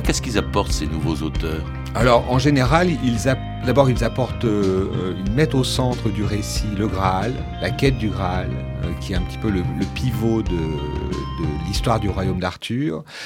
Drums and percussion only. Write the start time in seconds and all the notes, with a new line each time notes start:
0.05 kick, floor tom
0.38 floor tom
0.54 floor tom
0.70 kick
0.86 floor tom
1.02 floor tom, mid tom
1.35 kick, floor tom
1.52 floor tom
2.01 kick, snare, mid tom
2.17 floor tom, mid tom
2.33 floor tom
2.50 mid tom
2.66 kick, floor tom, crash
3.16 floor tom
3.64 floor tom
3.96 kick
4.29 floor tom
4.46 mid tom
4.62 snare
4.78 floor tom
4.94 mid tom
5.26 kick, floor tom
5.75 floor tom
5.91 snare
6.24 floor tom, mid tom
6.56 kick
6.89 floor tom
7.05 mid tom
7.21 snare
7.38 floor tom
7.70 mid tom
7.86 kick, floor tom
8.35 floor tom
8.83 floor tom
9.16 kick
9.49 floor tom
9.64 mid tom
9.81 snare
9.97 floor tom
10.13 mid tom
10.46 kick, floor tom
10.95 floor tom
11.11 snare
11.44 floor tom, mid tom
11.76 kick
12.08 floor tom
12.25 mid tom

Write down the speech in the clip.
Qu'est-ce qu'ils apportent ces nouveaux auteurs? Alors, en général, ils d'abord, ils apportent, euh, ils mettent au centre du récit le Graal, la quête du Graal, euh, qui est un petit peu le, pivot de, l'histoire du royaume d'Arthur.